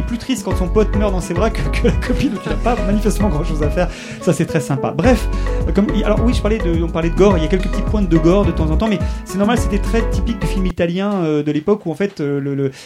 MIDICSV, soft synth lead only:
0, 0, Header, 1, 2, 480
1, 0, Start_track
1, 0, Tempo, 566038
1, 433, Time_signature, 4, 2, 24, 8
1, 9079, End_track
2, 0, Start_track
2, 0, Title_t, "Soft synth lead"
2, 0, Program_c, 0, 80
2, 439, Note_on_c, 0, 73, 106
2, 543, Note_off_c, 0, 73, 0
2, 804, Note_on_c, 0, 71, 81
2, 899, Note_off_c, 0, 71, 0
2, 1160, Note_on_c, 0, 69, 75
2, 1263, Note_off_c, 0, 69, 0
2, 1400, Note_on_c, 0, 73, 81
2, 1503, Note_off_c, 0, 73, 0
2, 1764, Note_on_c, 0, 71, 79
2, 1860, Note_off_c, 0, 71, 0
2, 2359, Note_on_c, 0, 75, 117
2, 2463, Note_off_c, 0, 75, 0
2, 2727, Note_on_c, 0, 73, 84
2, 2821, Note_off_c, 0, 73, 0
2, 3082, Note_on_c, 0, 75, 71
2, 3184, Note_off_c, 0, 75, 0
2, 3567, Note_on_c, 0, 73, 77
2, 3667, Note_off_c, 0, 73, 0
2, 3806, Note_on_c, 0, 71, 79
2, 3906, Note_off_c, 0, 71, 0
2, 4044, Note_on_c, 0, 69, 83
2, 4146, Note_off_c, 0, 69, 0
2, 4285, Note_on_c, 0, 73, 108
2, 4386, Note_off_c, 0, 73, 0
2, 4648, Note_on_c, 0, 71, 83
2, 4742, Note_off_c, 0, 71, 0
2, 5002, Note_on_c, 0, 69, 87
2, 5104, Note_off_c, 0, 69, 0
2, 5247, Note_on_c, 0, 73, 90
2, 5347, Note_off_c, 0, 73, 0
2, 5608, Note_on_c, 0, 71, 82
2, 5702, Note_off_c, 0, 71, 0
2, 6204, Note_on_c, 0, 75, 108
2, 6306, Note_off_c, 0, 75, 0
2, 6567, Note_on_c, 0, 73, 74
2, 6661, Note_off_c, 0, 73, 0
2, 6921, Note_on_c, 0, 75, 81
2, 7024, Note_off_c, 0, 75, 0
2, 7163, Note_on_c, 0, 73, 92
2, 7265, Note_off_c, 0, 73, 0
2, 7527, Note_on_c, 0, 75, 80
2, 7621, Note_off_c, 0, 75, 0
2, 8123, Note_on_c, 0, 73, 107
2, 8225, Note_off_c, 0, 73, 0
2, 8486, Note_on_c, 0, 71, 82
2, 8580, Note_off_c, 0, 71, 0
2, 8841, Note_on_c, 0, 69, 78
2, 8944, Note_off_c, 0, 69, 0
2, 9079, End_track
0, 0, End_of_file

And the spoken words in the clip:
est plus triste quand son pote meurt dans ses bras que, que la copine où tu n'as pas manifestement grand chose à faire. Ça, c'est très sympa. Bref, euh, comme alors oui, je parlais de, on parlait de gore. Il y a quelques petites pointes de gore de temps en temps, mais c'est normal. C'était très typique du film italien euh, de l'époque où en fait, euh, le, le-